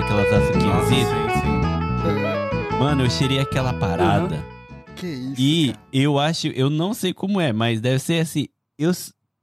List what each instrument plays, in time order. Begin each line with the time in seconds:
Already playing: fingered electric bass B1
0.02 clean electric guitar B4
0.18 alto saxophone B4, clean electric guitar B4
0.35 fingered electric bass C#2, steel-string acoustic guitar E3 B3 E4 A4
0.52 fingered electric bass D2, steel-string acoustic guitar F#3 A3 D4 A4, clean electric guitar A4, alto saxophone A4
0.71 fingered electric bass A1, alto saxophone G#4
0.88 steel-string acoustic guitar F#3 A3 D4 A4, clean electric guitar F#4
1.11 clean electric guitar A4
1.27 alto saxophone F#4, clean electric guitar F#4
1.35 fingered electric bass D2
1.43 fingered electric bass D2, steel-string acoustic guitar F#3 A3 D4 A4, clean electric guitar A4
1.54 fingered electric bass B1
1.62 fingered electric bass E2, steel-string acoustic guitar E3 B3 E4 G#4, clean electric guitar G#4
1.81 clean electric guitar A4
1.89 fingered electric bass B1
1.97 steel-string acoustic guitar E3 B3 E4 G#4
2.06 fingered electric bass G#2, alto saxophone G#4
2.17 clean electric guitar B4, alto saxophone B4
2.25 alto saxophone E5
2.34 clean electric guitar C#5, alto saxophone D5
2.44 alto saxophone C#5
2.51 fingered electric bass A#1, steel-string acoustic guitar E3 B3 E4, clean electric guitar B4, alto saxophone B4
2.55 steel-string acoustic guitar G#4
2.62 alto saxophone G#4
2.69 fingered electric bass A1, steel-string acoustic guitar E3 B3 E4 A4, clean electric guitar A4, alto saxophone A4
2.88 fingered electric bass E2, clean electric guitar C#5
3.05 steel-string acoustic guitar E3 B3 E4 A4, clean electric guitar B4
3.23 clean electric guitar A4
3.52 fingered electric bass A1
3.59 fingered electric bass A1, steel-string acoustic guitar E3 B3 E4 A4, clean electric guitar B4
3.69 fingered electric bass E2
3.81 alto saxophone B4
3.95 clean electric guitar A4
4.00 alto saxophone A4
4.05 fingered electric bass E2
4.14 steel-string acoustic guitar B3 E4 A4, clean electric guitar A4
4.25 fingered electric bass B1
4.32 clean electric guitar B4
4.50 clean electric guitar B4
4.69 fingered electric bass C#2, steel-string acoustic guitar E3 B3 E4 A4
4.87 fingered electric bass D2, steel-string acoustic guitar F#3 A3 D4 A4, clean electric guitar A4
5.05 fingered electric bass A1
5.21 steel-string acoustic guitar F#3 A3 D4 A4, clean electric guitar F#4
5.41 clean electric guitar A4
5.58 clean electric guitar F#4
5.69 fingered electric bass D2
5.75 fingered electric bass D2, steel-string acoustic guitar F#3 A3 D4 A4, clean electric guitar A4
5.87 fingered electric bass D#2
5.94 fingered electric bass E2, steel-string acoustic guitar E3 B3 E4 G#4, clean electric guitar G#4, alto saxophone C#5
6.14 clean electric guitar A4, alto saxophone B4
6.23 fingered electric bass B1
6.31 steel-string acoustic guitar B3 E4 G#4, muted steel-string acoustic guitar stroke
6.42 fingered electric bass G#2
6.51 clean electric guitar B4
6.68 clean electric guitar C#5
6.83 fingered electric bass G#2, steel-string acoustic guitar E3 B3 E4 G#4
6.87 clean electric guitar B4